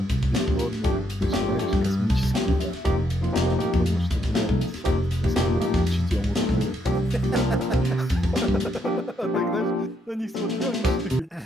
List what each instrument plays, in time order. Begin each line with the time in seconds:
0.09 fretless electric bass C2, kick, hi-hat pedal, ride
0.22 tine electric piano D4 G4, kick, ride
0.33 tine electric piano F3 A3 C4 D4 G4, snare, hi-hat pedal, ride
0.48 fretless electric bass D2, kick
0.59 hi-hat pedal, ride
0.71 tine electric piano D4 G4, muted fretless electric bass stroke, snare, ride
0.84 fretless electric bass G1, tine electric piano F3 A3 C4 D4 G4, kick, hi-hat pedal, ride
0.96 tine electric piano D4 A4
1.10 hi-hat pedal, ride
1.21 tine electric piano F3 A3 C4 D4 G4, kick, ride
1.32 fretless electric bass G1, tine electric piano F3 A3 C4 D4 G4, snare, hi-hat pedal, ride
1.58 tine electric piano F3 A3 C4 D4 G4, hi-hat pedal, ride
1.73 fretless electric bass G2, kick, snare, ride
1.83 tine electric piano D4 G4, hi-hat pedal, ride
2.10 fretless electric bass C2, tine electric piano A5, kick, hi-hat pedal, ride
2.22 tine electric piano D4 A4, kick, snare, ride
2.34 tine electric piano F3 A3 C4 D4 G4 G5, snare, hi-hat pedal, ride
2.48 fretless electric bass D2, kick
2.60 tine electric piano E5, hi-hat pedal, ride
2.73 muted fretless electric bass stroke, snare, ride
2.84 fretless electric bass F1, tine electric piano F3 A#3 C4 D#4 G4, kick, hi-hat pedal, ride
2.97 tine electric piano D#4 A4
3.10 hi-hat pedal, ride
3.22 tine electric piano F3 A#3 C4 D#4 F4, ride
3.32 fretless electric bass F1, tine electric piano F3 A#3 C4 D#4 G4, snare, hi-hat pedal, ride
3.49 snare
3.58 tine electric piano F3 A#3 C4 D#4 G4, hi-hat pedal, ride
3.73 fretless electric bass F2, kick, ride
3.86 hi-hat pedal, ride
4.10 fretless electric bass A1, kick, hi-hat pedal, ride
4.23 tine electric piano D#4 G4, kick, snare, ride
4.34 tine electric piano F3 A#3 C4 D#4 A4, snare, hi-hat pedal, ride
4.49 fretless electric bass C2, kick
4.61 hi-hat pedal, ride
4.74 tine electric piano D#4 G4, muted fretless electric bass stroke, snare, ride
4.84 fretless electric bass F1, tine electric piano F3 A#3 C4 D#4 G4, kick, hi-hat pedal, ride
4.99 tine electric piano D#4 G4
5.11 snare, hi-hat pedal, ride
5.23 tine electric piano F3 A#3 C4 D#4 G4, kick, ride
5.35 fretless electric bass F1, tine electric piano F3 A#3 C4 D#4 G4, snare, hi-hat pedal, ride
5.60 tine electric piano F3 A#3 C4 D#4 G4, hi-hat pedal, ride
5.74 fretless electric bass F2, kick, snare, ride
5.87 hi-hat pedal, ride
6.11 fretless electric bass A1, kick, hi-hat pedal, ride
6.23 tine electric piano D#4 F4, kick, ride
6.35 tine electric piano F3 A#3 C4 D#4 A4, snare, hi-hat pedal, ride
6.49 fretless electric bass C2, kick, snare
6.61 hi-hat pedal, ride
6.73 muted fretless electric bass stroke, ride
6.85 fretless electric bass C2, tine electric piano F3 A#3 C4 D4 G4, kick, hi-hat pedal, ride
6.99 tine electric piano D4 G4
7.10 hi-hat pedal, ride
7.23 tine electric piano F3 A#3 C4 D4 G4, ride
7.34 fretless electric bass C2, tine electric piano F3 A#3 C4 D4 A#4, snare, hi-hat pedal, ride
7.59 tine electric piano F3 A#3 C4 D4 A#4, hi-hat pedal, ride
7.74 fretless electric bass C3, kick, ride
7.84 tine electric piano D4 G4, hi-hat pedal, ride
8.10 fretless electric bass F2, kick, hi-hat pedal, ride
8.23 tine electric piano D4 G4, kick, ride
8.35 tine electric piano F3 A#3 C4 D4 G4, snare, hi-hat pedal, ride
8.48 fretless electric bass G2, kick
8.60 hi-hat pedal, ride
8.73 tine electric piano D4 G4, muted fretless electric bass stroke, snare, ride
8.84 tine electric piano F3 A#3 C4 D4 G4
8.97 tine electric piano D4 A4
9.22 tine electric piano F3 A#3 C4 D4 G4
9.34 tine electric piano F3 A#3 C4 D4 F4
9.59 tine electric piano F3 A#3 C4 D4 G4
9.85 tine electric piano D4 A#4
10.22 tine electric piano D4 G4
10.34 tine electric piano F3 A#3 C4 D4 A4, snare
10.48 snare
10.60 snare
10.73 tine electric piano D4 G4, snare
10.83 tine electric piano F3 A#3 C4 D4 G4, kick, hi-hat pedal, ride
10.97 tine electric piano D4 F4, snare
11.10 fretless electric bass C3, hi-hat pedal, ride